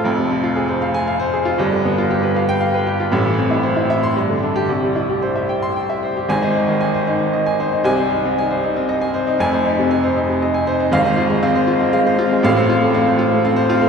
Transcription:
grand piano
0.04 F1 F2
0.18 C3
0.31 C4
0.43 F4
0.56 G#4
0.69 C5
0.82 F5
0.94 G#5
1.07 F5
1.20 C5
1.33 G#4
1.45 F4
1.58 G1 G2
1.72 D3
1.85 B3
1.98 F4
2.11 G4
2.23 B4
2.36 F5
2.49 G5
2.61 F5
2.74 B4
2.87 G4
3.00 F4
3.12 A1 A2
3.26 E3
3.38 C4
3.51 E4
3.63 C5
3.76 E4
3.90 E5
4.03 C6
4.16 G2
4.29 D3
4.43 D4
4.56 G4
4.69 C2 C3
4.83 G3
4.96 E4
5.10 G4
5.22 C5
5.36 E5
5.49 G5
5.62 C6
5.76 G5
5.89 E5
6.03 C5
6.17 G4
6.29 G#1 G#2 G#5
6.43 D#4 C5
6.55 D#4
6.68 D#3
6.81 D#4 G#5
6.94 C5
7.07 D#4
7.21 D#3
7.34 D#4 D#5
7.46 G#5
7.60 D#4 C5
7.73 D#4
7.84 C2 C3 G#5
7.99 D#4 C5
8.12 D#4
8.25 C4
8.38 D#4 G#5
8.51 C5
8.63 D#4
8.76 C4
8.89 D#4 D#5
9.01 G#5
9.14 D#4 C5
9.27 D#4
9.39 F1 F2 G#5
9.53 D#4 C5
9.65 D#4
9.78 C3
9.90 D#4 G#5
10.03 C5
10.16 D#4
10.29 C3
10.42 D#4 D#5
10.54 G#5
10.67 D#4 C5
10.80 D#4
10.92 G#1 G#2 F5
11.05 C4 C5
11.17 F4
11.30 G#3
11.43 C4 F5
11.55 C5
11.67 F4
11.81 G#3 C4
11.93 G#3 F5
12.07 C5
12.19 C4 F4
12.32 G#3
12.43 A1 A2 F5
12.56 C4 C5
12.69 F4
12.82 A3
12.94 C4 F5
13.06 C5
13.19 F4
13.32 A3
13.45 C4 F5
13.56 C5
13.69 C4 F4
13.81 A3

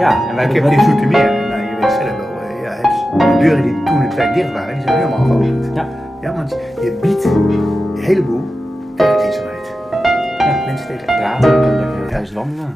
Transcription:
grand piano
Already playing: A#2 G#3 C#4 C5 C#5 G5 G#5
0.05 A5
0.10 A#5
0.68 G5
0.77 G#3 A#3 G#5
1.14 G#4 C#5 F5
1.82 C5 C#5 G5
2.84 G#5
3.13 G2 F3
3.20 A#3 C#4 C#5 F5 A#5
3.87 G5
4.20 F5
4.88 A#4 E5 G5
5.17 C2 C3
5.25 A#3 E4
6.25 E5
6.52 C5
6.77 A#4
7.03 G4
7.25 F2 C3
7.32 G#3 D#4
9.00 G#4 C5 D#5
9.92 E5
10.05 F5
10.40 G5
11.08 F5
11.39 C2 C3 A#3 G4 A#4
11.43 D#4 D#5

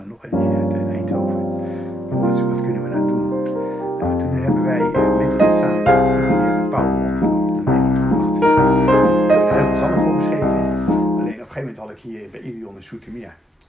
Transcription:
upright piano
0.33 G2 F3 A#3 C#4
1.11 F3 G3 C4
2.11 C3 G3
2.19 A#3 F4
2.91 G3 D#4
3.32 C5
3.56 A#4
3.80 G4
4.02 F2
4.48 F3 G#3 D#4
4.80 A#4
4.94 C2 D#4 G#4 C5
5.40 F3 G#3 D#4 G#4 C5 D#5
5.86 C2 C3 G#4 C5 F5
6.30 F3 G#3 D#4
6.77 C2
7.22 F3 G#3 D#4
7.67 C2 C3
8.11 F3 G#3 D#4
8.42 D#4 A#4
8.57 C2 C3
8.88 D#4 C5
8.92 G#4
9.03 F3 G#3 D#4
9.30 D#5
9.35 G#4 C5
9.51 C2
9.96 F3 G#3 D#4
10.42 C2
10.88 F3 G#3 D#4

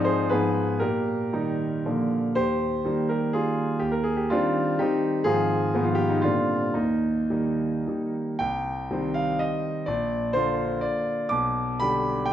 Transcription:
grand piano
Already playing: G#2 F3 C4 D#4 G#4 D5
0.04 G#4 C5
0.29 G#2 F3 B3 D#4 G#4 B4
0.79 A#2 G4 A#4
1.33 D#3 G3 D#4
1.85 A#2 D3 F3 A#3
2.35 D#2 G4 C5
2.85 D#3 G3 A#3
3.09 G4 A#4
3.33 D#3 G3 A#3 F4 G#4
3.79 D#2 G4
3.92 A#4
4.03 G#4
4.17 G4
4.30 D#3 G3 C4 D4 F4
4.79 D#3 G3 C4 D#4 G4
5.24 G#2 D#3 F3 C4 F4 G#4
5.74 G#2 D#3 F3 B3
5.84 F4
5.95 G4
6.09 D#4
6.22 A#2 D3 G3 C4 D4 F4
6.74 D#2 A#3 D#4
7.30 D#3 G3 A#3
7.87 D#3 G3 A#3
8.39 C2 G5
8.91 D#3 G3 C4
9.14 F5
9.39 D#5
9.86 A#1 D5
10.33 D3 A#3 F4 C5
10.81 D5
11.29 B1 D6
11.80 D3 G3 G4 B5
12.26 G5

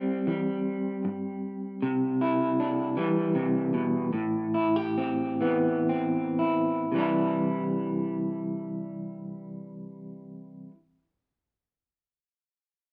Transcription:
clean electric guitar
Already playing: C3 G3 C4
0.27 E3 G3
1.05 G2
1.82 C3
2.21 E4
2.60 D4
2.97 E3 G3
3.35 C3
3.74 B2
4.13 A2
4.54 E4
4.76 G4
4.98 C4
5.41 E3 B3
5.89 C4
6.39 E4
6.92 C3 E3 G3
6.98 D4 E4

